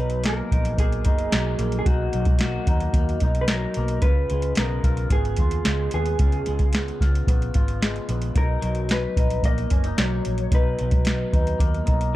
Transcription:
Already playing: fingered electric bass B1, clean electric guitar B2 F#3 B3 D#4 B4
0.10 closed hi-hat
0.24 clean electric guitar A#3 A#4, snare, closed hi-hat
0.51 fingered electric bass A#1, clean electric guitar D#4, kick, closed hi-hat
0.65 closed hi-hat
0.78 fingered electric bass A#1, clean electric guitar A#3 G#4, kick, closed hi-hat
0.92 closed hi-hat
1.05 fingered electric bass F#1, clean electric guitar D#4, kick, closed hi-hat
1.19 closed hi-hat
1.32 fingered electric bass B1, clean electric guitar F#3, snare, closed hi-hat
1.58 fingered electric bass A#1, clean electric guitar A#3, closed hi-hat
1.72 closed hi-hat
1.79 clean electric guitar G#4
1.86 fingered electric bass B1, clean electric guitar B2 D#4 F#4, kick, closed hi-hat
2.13 fingered electric bass B1, clean electric guitar F#3, closed hi-hat
2.25 kick, closed hi-hat
2.39 clean electric guitar A#3 F#4, snare, closed hi-hat
2.67 fingered electric bass D#2, clean electric guitar D#4, kick, closed hi-hat
2.80 closed hi-hat
2.93 fingered electric bass D#2, clean electric guitar A#3, kick, closed hi-hat
3.09 closed hi-hat
3.20 fingered electric bass B1, clean electric guitar D#4, kick, closed hi-hat
3.35 closed hi-hat
3.41 clean electric guitar B4
3.48 clean electric guitar F#3 A#4, snare, closed hi-hat
3.74 fingered electric bass B1, clean electric guitar A#3, closed hi-hat
3.88 closed hi-hat
4.02 fingered electric bass C#2, clean electric guitar C#3 F4 B4, kick, closed hi-hat
4.30 fingered electric bass C#2, clean electric guitar G#3, closed hi-hat
4.42 closed hi-hat
4.55 fingered electric bass B1, clean electric guitar B3 A#4, snare, closed hi-hat
4.84 fingered electric bass B1, clean electric guitar F4, kick, closed hi-hat
4.97 closed hi-hat
5.10 fingered electric bass G#1, clean electric guitar B3 G#4, kick, closed hi-hat
5.25 closed hi-hat
5.37 fingered electric bass D#2, clean electric guitar F4, kick, closed hi-hat
5.51 closed hi-hat
5.65 fingered electric bass C#2, clean electric guitar G#3, snare, closed hi-hat
5.91 fingered electric bass D#2, clean electric guitar B3 G#4, closed hi-hat
6.06 closed hi-hat
6.19 fingered electric bass C#2, clean electric guitar C#3 F4, kick, closed hi-hat
6.32 closed hi-hat
6.46 fingered electric bass C#2, clean electric guitar G#3, closed hi-hat
6.59 kick, closed hi-hat
6.73 clean electric guitar B3, snare, closed hi-hat
6.88 closed hi-hat
7.01 fingered electric bass C#2, clean electric guitar F4, kick, snare, closed hi-hat
7.15 closed hi-hat
7.27 fingered electric bass A#1, clean electric guitar B3, kick, closed hi-hat
7.42 closed hi-hat
7.54 fingered electric bass G#1, clean electric guitar F4, kick, closed hi-hat
7.68 closed hi-hat
7.82 clean electric guitar G#3, snare, closed hi-hat
7.96 closed hi-hat
8.09 fingered electric bass A#1, clean electric guitar B3, closed hi-hat
8.22 closed hi-hat
8.35 fingered electric bass B1, clean electric guitar B2 D#4 A#4, kick, closed hi-hat
8.61 fingered electric bass B1, clean electric guitar F#3, closed hi-hat
8.75 closed hi-hat
8.89 clean electric guitar B4, snare, closed hi-hat
9.17 fingered electric bass A#1, clean electric guitar D#4, kick, closed hi-hat
9.30 closed hi-hat
9.43 fingered electric bass A#1, clean electric guitar A#3 D#5, kick, closed hi-hat
9.58 closed hi-hat
9.70 fingered electric bass F#1, clean electric guitar C#4, kick, closed hi-hat
9.84 clean electric guitar D#4, closed hi-hat
9.98 fingered electric bass B1, clean electric guitar F#3 C#5, snare, closed hi-hat
10.25 fingered electric bass A#1, closed hi-hat
10.38 closed hi-hat
10.52 fingered electric bass B1, clean electric guitar B2 D#4 B4, kick, closed hi-hat
10.79 fingered electric bass B1, clean electric guitar F#3, closed hi-hat
10.91 kick, closed hi-hat
11.05 snare, closed hi-hat
11.33 fingered electric bass D#2, clean electric guitar D#4, kick, closed hi-hat
11.47 closed hi-hat
11.59 fingered electric bass D#2, clean electric guitar A#3, kick, closed hi-hat
11.74 closed hi-hat
11.86 fingered electric bass B1, clean electric guitar D#4, kick, closed hi-hat
12.01 closed hi-hat

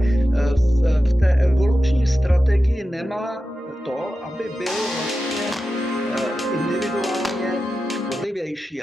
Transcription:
Already playing: 808-style bass A#1, synth texture G#3 C#4 C5, analog synth pad A#3 C#4 F4 G#4 C5
0.56 808-style bass A#1
1.21 808-style bass C2, analog synth pad C3 C4 G4 A#4 D#5, synth texture A#3 D#4
2.29 808-style bass C2
4.66 synth texture G#3 C#4 C5, analog synth pad A#3 C#4 F4 G#4 C5, closed hi-hat, crash, downlifter
5.09 closed hi-hat
5.31 closed hi-hat
5.37 closed hi-hat
5.42 closed hi-hat
5.47 closed hi-hat
5.53 clap, closed hi-hat
6.18 closed hi-hat
6.39 closed hi-hat
6.82 closed hi-hat
7.04 closed hi-hat
7.09 closed hi-hat
7.15 closed hi-hat
7.20 closed hi-hat
7.25 clap, closed hi-hat
7.90 closed hi-hat
8.12 analog synth pad C3 C4 G4 A#4 D#5, synth texture A#3 D#4 C5, closed hi-hat

